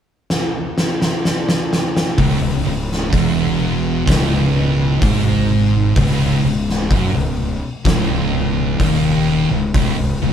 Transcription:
0.30 snare medium
0.78 snare medium
1.02 snare medium
1.25 snare medium
1.49 snare loud
1.73 snare loud
1.97 snare loud
2.18 2.40 C#1 medium
2.18 2.40 C#2 loud
2.18 kick loud
2.18 open hi-hat medium
2.41 2.63 C#1 medium
2.41 2.65 C#2 medium
2.65 3.09 C#1 medium
2.65 3.03 C#2 medium
2.92 snare soft
3.13 4.03 E1 loud
3.13 4.07 E2 loud
3.13 kick loud
3.13 open hi-hat medium
4.08 4.98 C#1 loud
4.08 5.01 C#2 loud
4.08 kick loud
4.08 snare loud
4.08 open hi-hat medium
5.02 5.93 G#1 loud
5.02 5.96 G#2 loud
5.02 kick loud
5.02 open hi-hat medium
5.96 6.40 C#1 loud
5.96 6.42 C#2 medium
5.96 kick loud
5.96 open hi-hat medium
6.43 6.88 C#1 medium
6.43 6.82 C#2 medium
6.70 snare soft
6.90 7.13 F#1 loud
6.90 7.13 F#2 loud
6.90 kick loud
6.90 open hi-hat medium
7.14 7.58 C#1 medium
7.14 7.53 C#2 medium
7.85 8.76 C#1 loud
7.85 8.79 C#2 loud
7.85 kick loud
7.85 snare loud
7.85 open hi-hat medium
8.80 9.47 D#1 loud
8.80 9.49 D#2 loud
8.80 kick medium
8.80 open hi-hat medium
9.50 9.73 C#1 medium
9.50 9.73 C#2 medium
9.74 9.97 C#1 loud
9.74 9.97 C#2 loud
9.74 kick loud
9.74 open hi-hat medium
9.97 10.20 C#1 medium
9.97 10.20 C#2 medium
10.22 10.33 C#1 medium
10.22 10.33 C#2 medium

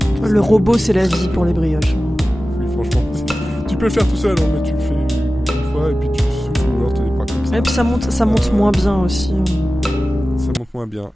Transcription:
0.00 1.79 C2 medium
0.00 0.94 D#3 medium
0.00 0.91 F3 medium
0.00 0.92 G#3 medium
0.00 0.93 C4 medium
0.00 0.75 D4 medium
0.00 kick medium
0.00 closed hi-hat medium
0.05 0.94 G4 medium
0.73 closed hi-hat medium
1.08 2.00 F3 medium
1.08 2.01 G#3 soft
1.08 2.02 C4 medium
1.08 closed hi-hat medium
1.12 2.02 D#4 soft
1.12 2.23 D#4 medium
1.12 2.03 G4 medium
1.12 cross-stick medium
1.82 2.16 B1 medium
1.82 kick medium
1.82 closed hi-hat medium
2.17 2.95 C2 medium
2.17 3.09 D#3 medium
2.17 3.10 G#3 medium
2.17 3.11 A#3 medium
2.17 2.96 F4 loud
2.17 kick medium
2.17 closed hi-hat medium
2.21 3.12 C4 medium
2.21 3.12 F4 medium
2.91 3.61 D2 medium
2.91 4.39 D4 medium
2.91 kick medium
2.91 closed hi-hat medium
3.27 4.19 F3 medium
3.27 4.19 G#3 medium
3.27 4.20 A#3 soft
3.27 cross-stick medium
3.27 closed hi-hat medium
3.31 4.21 C4 soft
3.31 3.37 E4 medium
3.39 4.25 F4 medium
3.65 3.98 C2 medium
4.00 4.34 B1 medium
4.00 kick medium
4.00 closed hi-hat medium
4.35 6.15 C2 medium
4.35 4.43 D3 medium
4.35 5.28 G3 medium
4.35 5.29 A#3 medium
4.35 kick medium
4.35 closed hi-hat medium
4.40 5.31 D#3 medium
4.40 5.30 C4 medium
4.40 5.50 D#4 loud
4.40 5.31 D5 medium
5.09 closed hi-hat medium
5.45 6.38 D3 soft
5.45 6.37 D#3 medium
5.45 6.39 A#3 soft
5.45 6.60 G#4 medium
5.45 cross-stick medium
5.45 closed hi-hat medium
5.50 6.39 C4 medium
5.50 6.40 D4 medium
6.18 6.52 B1 medium
6.18 kick medium
6.18 closed hi-hat medium
6.54 7.25 C2 medium
6.54 6.61 D3 medium
6.54 7.47 G3 medium
6.54 7.47 A#3 medium
6.54 kick loud
6.54 closed hi-hat medium
6.58 7.49 D#3 medium
6.58 7.48 C4 medium
6.58 7.49 F4 medium
6.58 7.30 G4 loud
7.28 7.98 D2 medium
7.28 8.78 C4 loud
7.28 closed hi-hat medium
7.63 8.56 G3 soft
7.63 8.57 A#3 medium
7.63 8.55 D#4 medium
7.63 closed hi-hat medium
7.67 8.57 C4 soft
7.67 8.58 D4 medium
7.67 cross-stick medium
8.02 8.34 C2 medium
8.37 8.70 B1 medium
8.37 kick medium
8.37 closed hi-hat medium
8.73 10.52 C2 medium
8.73 9.64 D#3 medium
8.73 9.65 G3 medium
8.73 9.66 G#3 medium
8.73 9.30 D4 medium
8.73 kick medium
8.73 closed hi-hat medium
8.77 9.67 C4 medium
8.77 9.67 F4 medium
9.31 9.47 D#4 medium
9.46 9.82 D#4 medium
9.46 closed hi-hat medium
9.81 10.57 D#3 medium
9.81 10.57 G#3 medium
9.81 9.85 G4 medium
9.81 closed hi-hat medium
9.85 10.57 C4 medium
9.85 10.24 D4 medium
9.85 9.91 G4 medium
9.85 cross-stick medium
9.93 10.57 G#4 medium
10.22 10.57 C4 medium

